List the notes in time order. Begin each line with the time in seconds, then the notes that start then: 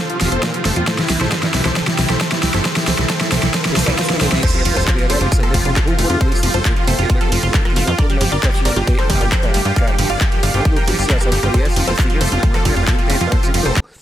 Already playing: C3 G3 A3 F4 G4, riser
0.10 F3 F4, closed hi-hat
0.21 F1 F3 F4, snare, open hi-hat
0.32 F1 F4 A4 C5, closed hi-hat
0.43 F3 F4, kick, snare, closed hi-hat
0.54 F3 F4, closed hi-hat
0.65 F1 A3 A4 C5, snare, open hi-hat
0.76 F2 F4, closed hi-hat
0.87 E3 G3 E4 G4 A4 C5, kick, snare, closed hi-hat
0.98 E3 E4, snare, closed hi-hat
1.10 C2 E3 E4, snare, open hi-hat
1.21 C2 E4 A4 C5, snare, closed hi-hat
1.32 E3 A4 C5, kick, snare, closed hi-hat
1.43 E3 E4, snare, closed hi-hat
1.54 C2 E3 E4, snare, open hi-hat
1.65 C2 E4 A4 C5, snare, closed hi-hat
1.76 E3 A4 C5, kick, snare, closed hi-hat
1.87 E3 E4, snare, closed hi-hat
1.99 C2 E3 E4, kick, snare, open hi-hat
2.10 C2 E4 A4 C5, snare, closed hi-hat
2.21 E3 A4 C5, kick, snare, closed hi-hat
2.32 E3 E4, snare, closed hi-hat
2.43 C2 E3 E4, snare, open hi-hat
2.54 G1 E4 A4 C5, snare, closed hi-hat
2.65 E3 A4 C5, kick, snare, closed hi-hat
2.76 E3 E4, snare, open hi-hat
2.87 C2 E3 A4 C5, snare, open hi-hat
2.99 C2 E3 E4, snare
3.10 E3 A4 C5, kick, snare, closed hi-hat
3.21 E3 E4, snare, closed hi-hat
3.32 C2 E3 A4 C5, snare, open hi-hat
3.43 C2 E3 E4, snare, closed hi-hat
3.54 E3 A4 C5, kick, snare, closed hi-hat, swell
3.65 E3 E4, snare, closed hi-hat
3.76 C2 E3 A4 C5, snare, open hi-hat
3.87 C2 E3 E4, snare, closed hi-hat
3.99 E3 A4 C5, kick, snare, closed hi-hat
4.10 E3 E4, snare, closed hi-hat
4.21 C2 E3 A4 C5, snare, open hi-hat
4.32 C2 E3 E4, snare, closed hi-hat
4.43 C3 F3 G3 A3 F4 G4 A4 C5, kick, closed hi-hat, crash, sub drop
4.54 F3 F4, closed hi-hat
4.65 F1 F3 F4, open hi-hat, ride
4.76 F1 F4 A4 C5, closed hi-hat
4.87 F3 F4, kick, clap, closed hi-hat
4.98 F3 F4, closed hi-hat
5.10 F1 A3 A4 C5, open hi-hat, ride
5.21 F1 F4, closed hi-hat
5.32 F3 F4, kick, closed hi-hat
5.43 F3 F4 A4, cross-stick, closed hi-hat
5.54 F1 F3 F4, kick, open hi-hat, ride
5.65 F1 F4, closed hi-hat
5.76 F3 F4 A4, kick, clap, closed hi-hat
5.87 F3 F4, closed hi-hat
5.98 F1 A3 F4, open hi-hat, ride
6.10 F2 F4, closed hi-hat
6.21 F3 A4 C5, kick, closed hi-hat
6.32 F3 F4, closed hi-hat
6.43 F1 F3 F4, open hi-hat, ride
6.54 F1 F4 A4 C5, closed hi-hat
6.65 F3 F4, kick, clap, closed hi-hat
6.76 F3 F4, closed hi-hat
6.87 F1 A3 A4 C5, open hi-hat, ride
6.99 F1 F4, closed hi-hat
7.10 F3 F4, kick, closed hi-hat
7.21 F3 F4 A4, closed hi-hat
7.32 F1 F3 F4, open hi-hat, ride
7.43 F1 F4, closed hi-hat
7.54 F3 F4 A4, kick, clap, closed hi-hat
7.65 F3 F4, cross-stick, closed hi-hat
7.76 F1 A3 F4, open hi-hat, ride
7.87 F2 F4, closed hi-hat
7.98 D3 F3 G3 A#3 F4 G4 A#4 D5, kick, closed hi-hat
8.10 F3 G4, closed hi-hat
8.21 G1 F3 G4, open hi-hat, ride
8.32 G1 F4 A#4 D5, closed hi-hat
8.43 F3 G4, kick, clap, closed hi-hat
8.54 F3 G4, closed hi-hat
8.65 G1 A3 A#4 D5, open hi-hat, ride
8.76 G1 F4 G4, closed hi-hat
8.87 F3 G4, kick, closed hi-hat
8.98 F3 A4 C5, cross-stick, closed hi-hat
9.10 G1 F3 G4, kick, open hi-hat, ride
9.21 G1 F4 G4, closed hi-hat
9.32 F3 A4 C5, kick, clap, closed hi-hat
9.43 F3 G4, closed hi-hat
9.54 G1 A3 G4, open hi-hat, ride
9.65 G2 F4 G4, closed hi-hat
9.76 F3 D5 F5, kick, closed hi-hat
9.87 F3 G4, closed hi-hat
9.99 G1 F3 G4, open hi-hat, ride
10.10 G1 F4 D5 F5, closed hi-hat
10.21 F3 G4, kick, clap, closed hi-hat
10.32 F3 G4, closed hi-hat
10.43 G1 A3 D5 F5, open hi-hat, ride
10.54 G1 F4 G4, closed hi-hat
10.65 F3 G4, kick, closed hi-hat
10.76 F3 A#4 G5, closed hi-hat
10.87 G1 F3 G4, open hi-hat, ride
10.98 G1 F4 G4, closed hi-hat
11.10 F3 F5 A5, kick, clap, closed hi-hat
11.21 F3 G4, cross-stick, closed hi-hat
11.32 G1 A3 G4, open hi-hat, ride
11.43 G1 F4 G4, cross-stick, closed hi-hat
11.54 C3 F3 G3 A3 A4 C5, kick, closed hi-hat
11.65 F3 F4, closed hi-hat
11.76 F1 F3 F4, open hi-hat, ride
11.87 F1 F4 A4 C5, closed hi-hat
11.98 F3 F4, kick, clap, closed hi-hat
12.10 F3 F4, closed hi-hat
12.21 F1 A3 A4 C5, open hi-hat, ride
12.32 F1 F4, closed hi-hat
12.43 F3 F4, kick, closed hi-hat
12.54 F3 F4 A4, cross-stick, closed hi-hat
12.65 F1 F3 F4, kick, open hi-hat, ride
12.76 F1 F4, closed hi-hat
12.87 F3 F4 A4, kick, clap, closed hi-hat
12.99 F3 F4, closed hi-hat
13.10 F1 A3 F4, open hi-hat, ride
13.21 F2 F4, closed hi-hat
13.32 F3 A4 C5, kick, closed hi-hat
13.43 F3 F4, closed hi-hat
13.54 F1 F3 F4, open hi-hat, ride
13.65 F1 F4 A4 C5, closed hi-hat
13.76 F3 F4, kick, clap, closed hi-hat